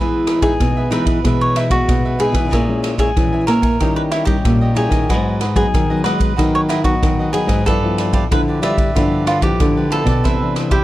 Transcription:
Already playing: E3 G#3 B3 G#4 B4 E5
0.27 D#4 G#4 B4 E5, cross-stick, ride
0.42 G#3 B3 D#4 G#4 B4 E5, kick, ride
0.60 B2, kick, cross-stick, ride
0.77 G#4 B4 E5
0.90 E3 G#3 B3 D#4 G#4 B4 E5, cross-stick, ride
1.05 G#4 B4 E5, kick, ride
1.24 B2 E3 G#3 B3 G#4 B4 E5, kick, cross-stick, ride
1.41 C#5
1.56 D#4 E4 G#4 B4 E5, cross-stick, ride
1.70 G#3 B3 F#4 G#4 B4 E5, kick, ride
1.88 B2, kick, cross-stick, ride
2.05 G#4 B4 E5
2.19 G#3 B3 D#4 G#4 B4 E5, ride
2.32 E3 G#4 B4 E5, kick, cross-stick, ride
2.52 A#2 G#3 C#4 E4 A#4 C#5 E5 G#5, kick, cross-stick, ride
2.68 G#3 C#4 E4
2.83 A#4 C#5 E5 G#5, cross-stick, ride
2.98 G#3 C#4 E4 G#4 A#4 C#5 E5 G#5, kick, ride
3.16 A#2 E3 G#3 C#4 E4, kick, cross-stick, ride
3.33 C#5 E5 G#5
3.47 A#3 A#4 C#5 E5 G#5, cross-stick, ride
3.62 C#5 E5 G#5, kick, ride
3.80 D#3 G3 C#4 D#4 E4 G4 C#5 D#5, kick, cross-stick, ride
3.96 B4
4.11 D#4 E4 G4 C#5 D#5, cross-stick, ride
4.25 G3 C#4 E4 G4 C#5 D#5, kick, ride
4.45 A#2, kick, cross-stick, ride
4.61 G4 C#5 D#5
4.75 G3 C#4 D#4 E4 G4 G#4 C#5 D#5, ride
4.89 D#3 G4 C#5 D#5, kick, cross-stick, ride
5.09 G#2 F#3 B3 D#4 F#4 G#4 B4 D#5, kick, cross-stick, ride
5.40 F#4 G#4 B4 D#5, cross-stick, ride
5.55 F#3 B3 D#4 F#4 G#4 B4 D#5, kick, ride
5.74 D#3, kick, cross-stick, ride
5.90 F#3 B3 D#4 G#4 B4 D#5
6.04 G#3 F#4 G#4 B4 D#5, cross-stick, ride
6.18 G#4 B4 D#5, kick, ride
6.36 G#2 D#3 F#3 B3 D#4 F#4 G#4 B4 D#5, kick, cross-stick, ride
6.55 C#5
6.69 E4 F#4 G#4 B4 D#5, cross-stick, ride
6.84 F#3 B3 D#4 F#4 G#4 B4 D#5, kick, ride
7.03 D#3, kick, cross-stick, ride
7.19 G#4 B4 D#5
7.33 F#3 B3 D#4 F#4 G#4 B4 D#5, ride
7.47 G#2 G#4 B4 D#5, kick, cross-stick, ride
7.66 G2 F3 B3 E4 F4 G4 A4 B4 D5, kick, cross-stick, ride
7.83 F3 B3 E4
7.97 F4 G4 B4 D5, cross-stick, ride
8.13 F4 G4 B4 D5, kick, ride
8.31 D3 F3 B3 E4 B4, kick, cross-stick, ride
8.48 G4 B4 D5
8.62 G3 F4 G4 B4 D5 E5, cross-stick, ride
8.78 G4 B4, kick, ride
8.95 G2 D3 F3 B3 E4 F4 G4 B4 D5, kick, cross-stick, ride
9.26 F4 G4 B4 D5, cross-stick, ride
9.41 F3 B3 E4 G4 B4 D5, kick, ride
9.60 D3, kick, cross-stick, ride
9.77 G4 B4 D5
9.90 F3 B3 E4 F4 G4 A4 B4 D5, ride
10.04 B2 G4 B4 D5, kick, cross-stick, ride
10.24 C3 E3 B3 D4 E4 B4 C5 E5, kick, cross-stick, ride
10.42 E3 B3 D4
10.55 E4 B4 C5 E5, cross-stick, ride
10.71 E4 G4 B4 C5 E5, kick, ride

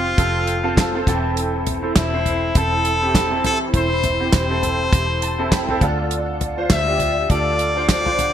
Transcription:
Already playing: F1 C4 F4 G4 A4 C5
0.17 F1 C4 F4 A4, kick, closed hi-hat
0.47 closed hi-hat
0.63 C4 F4 A4
0.77 A5, kick, snare, clap, closed hi-hat
0.94 C4 F4 A4
1.07 E1 E3 C4 E4 A4 G5, kick, snare, closed hi-hat
1.37 closed hi-hat
1.67 closed hi-hat, floor tom
1.82 C4 E4 A4
1.96 E1 E4, kick, snare, clap, closed hi-hat
2.12 C4 E4 C5
2.26 closed hi-hat, floor tom
2.55 E1 C4 E4 A4, kick, closed hi-hat
2.85 closed hi-hat
3.02 C4 E4 G4
3.15 kick, snare, clap, closed hi-hat
3.31 C4 E4 A4
3.44 E3 A4, snare, closed hi-hat, floor tom
3.74 E1 C4 E4 C5, kick, closed hi-hat
4.03 closed hi-hat, floor tom
4.20 C4 E4 G4
4.32 E1 C5, kick, snare, clap, closed hi-hat
4.50 C4 E4 A4
4.63 closed hi-hat, floor tom
4.93 E1 C4 E4 G4, kick, closed hi-hat
5.22 A5, closed hi-hat
5.38 C4 E4 A4
5.52 G5, kick, snare, clap, closed hi-hat
5.69 C4 E4 A4, floor tom
5.81 D2 D3 D4 F4 A4 F5, kick, closed hi-hat, floor tom
6.11 closed hi-hat
6.41 closed hi-hat, floor tom
6.57 D4 F4 C5
6.70 D2 E5, kick, snare, clap, closed hi-hat
6.87 D4 F4 G4
6.99 closed hi-hat, floor tom
7.29 D2 D4 F4 A4 D5, kick, closed hi-hat
7.59 closed hi-hat
7.76 D4 F4 C5
7.89 D5, kick, snare, clap, closed hi-hat
8.05 D4 F4 C5, floor tom
8.19 D3, closed hi-hat, floor tom

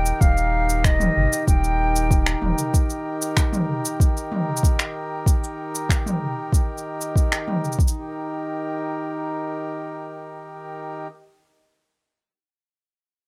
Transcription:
Already playing: D#1 D#3 D#4 G4 A#4 G5
0.06 shaker
0.21 D#1 F5, kick, shaker
0.37 shaker
0.69 shaker
0.84 D#5, finger snap, kick, shaker
1.00 mid tom, shaker
1.17 G1
1.33 shaker
1.48 D#1 G5, kick, shaker
1.64 shaker
1.96 shaker
2.11 kick, shaker
2.26 finger snap, shaker
2.42 D#1, mid tom
2.58 shaker
2.74 kick, shaker
2.90 shaker
3.22 shaker
3.37 finger snap, kick, shaker
3.53 mid tom, shaker
3.85 shaker
4.00 kick, shaker
4.17 shaker
4.32 mid tom
4.57 shaker
4.63 kick, shaker
4.79 finger snap, shaker
5.26 kick, shaker
5.44 shaker
5.75 shaker
5.89 finger snap, kick, shaker
6.06 mid tom, shaker
6.53 kick, shaker
6.78 shaker
7.01 shaker
7.16 kick, shaker
7.32 finger snap, shaker
7.48 mid tom
7.65 shaker
7.72 shaker
7.79 D#3, kick, shaker
7.88 D#4, shaker
7.98 G4
8.08 A#4

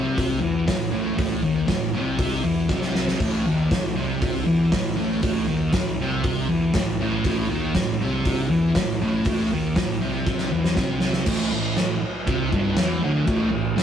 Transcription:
Already playing: C2 C3
0.18 kick, open hi-hat
0.41 E2 E3
0.67 A1 A2, kick, snare, open hi-hat
0.92 A1 A2
1.17 A1 A2, kick, open hi-hat
1.43 D#2 D#3
1.67 A1 A2, kick, snare, open hi-hat
1.93 C2 C3
2.19 kick, open hi-hat
2.44 E2 E3
2.69 C2 C3, kick, snare
2.82 snare
2.95 snare
3.08 snare
3.20 A1 A2, kick, open hi-hat, splash
3.46 D#2 D#3
3.71 A1 A2, kick, snare, open hi-hat
3.95 C2 C3
4.22 kick, open hi-hat
4.45 E2 E3
4.72 A1 A2, kick, snare, open hi-hat
4.96 A1 A2
5.22 A1 A2, kick, open hi-hat
5.48 D#2 D#3
5.73 A1 A2, kick, snare, open hi-hat
6.00 C2 C3
6.24 kick, open hi-hat
6.49 E2 E3
6.74 A1 A2, kick, snare, open hi-hat
7.00 A1 A2
7.24 A1 A2, kick, open hi-hat
7.48 D#2 D#3
7.75 A1 A2, kick, snare, open hi-hat
7.99 C2 C3
8.25 kick, open hi-hat
8.49 E2 E3
8.75 A1 A2, kick, snare, open hi-hat
9.01 A1 A2
9.25 A1 A2, kick, open hi-hat
9.51 D#2 D#3
9.76 A1 A2, kick, snare, open hi-hat
10.01 C2 C3
10.26 kick, snare
10.38 snare
10.52 E2 E3
10.64 snare
10.76 C2 C3, kick, snare
11.00 snare
11.13 snare
11.26 A1 A2, kick, crash
11.53 A1 A2
11.77 A1 A2, snare, crash
12.27 C2 C3, kick, crash
12.52 G1 G2, kick
12.77 E2 E3, snare, crash
13.02 D2 D3
13.27 A1 A2, kick, crash
13.52 A1 A2
13.76 A1 A2, snare, crash

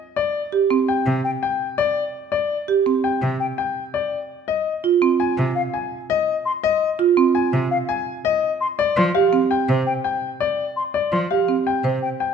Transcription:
0.16 D5
0.53 G4
0.70 C4
0.88 G5
1.06 C3
1.24 G5
1.43 G5
1.78 D5
2.32 D5
2.68 G4
2.86 C4
3.04 G5
3.22 C3
3.40 G5
3.58 G5
3.94 D5
4.48 D#5
4.84 F4
5.02 C4
5.20 G#5
5.38 C3
5.55 F5
5.74 G#5
6.10 D#5
6.45 C6
6.63 D#5
6.99 F4
7.17 C4
7.35 G#5
7.53 C3
7.71 F5
7.89 G#5
8.25 D#5
8.61 C6
8.79 D5
8.97 F3 C6
9.14 G4 F5
9.33 C4
9.51 G5
9.69 C3 C5
9.87 G5
10.04 G5
10.40 D5
10.76 C6
10.94 D5
11.12 F3 C6
11.31 G4 F5
11.49 C4
11.67 G5
11.84 C3 C5
12.02 G5
12.20 G5

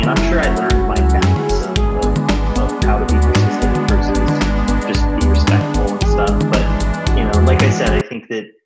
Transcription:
Already playing: F#3 A3 C#4 E4
0.03 mid tom, cabasa
0.17 F#1, snare, clap, closed hi-hat, cabasa
0.43 F#1 F#4, closed hi-hat, cabasa
0.57 cabasa
0.70 F#1, kick, closed hi-hat, cabasa
0.96 C#2, closed hi-hat, cabasa
1.10 cabasa
1.23 F#2 G#4, snare, clap, closed hi-hat, cabasa
1.36 mid tom
1.49 F#1, closed hi-hat, cabasa
1.63 cabasa
1.76 G#1 G#3 B3 D4 G#4, kick, closed hi-hat, cabasa
2.03 G#1 B3, closed hi-hat, cabasa
2.16 mid tom, cabasa
2.29 G#1 D4, snare, clap, closed hi-hat, cabasa
2.56 G#1 B3, closed hi-hat, cabasa
2.69 cabasa
2.82 G#1 G#3 F#4, kick, closed hi-hat, cabasa
3.09 D2 B3, closed hi-hat, cabasa
3.22 cabasa
3.35 G#2 D4, snare, clap, closed hi-hat, cabasa
3.62 G#1 B3, closed hi-hat, cabasa
3.75 mid tom, cabasa
3.88 G#1 G#3 D4, kick, closed hi-hat, cabasa
4.15 G#1 B3, closed hi-hat, cabasa
4.28 mid tom, cabasa
4.42 G#1 D4, snare, clap, closed hi-hat, cabasa
4.68 G#1 B3 D4, closed hi-hat, cabasa
4.81 cabasa
4.95 G#1 G#3, kick, closed hi-hat, cabasa
5.21 D2 B3, closed hi-hat, cabasa
5.35 cabasa
5.48 G#2 D4, snare, clap, closed hi-hat, cabasa
5.61 mid tom
5.74 G#1 B3, closed hi-hat, cabasa
5.88 cabasa
6.01 G#1 E3 G#3 D4 G#4, kick, closed hi-hat, cabasa
6.27 G#1 G#3, closed hi-hat, cabasa
6.41 mid tom, cabasa
6.54 G#1 B3, snare, clap, closed hi-hat, cabasa
6.80 G#1 G#3, closed hi-hat, cabasa
6.94 cabasa
7.07 G#1 E3 F#4, kick, closed hi-hat, cabasa
7.33 E2 G#3, closed hi-hat, cabasa
7.47 cabasa
7.60 G#2 B3, snare, clap, closed hi-hat, cabasa
7.87 G#1 G#3, closed hi-hat, cabasa

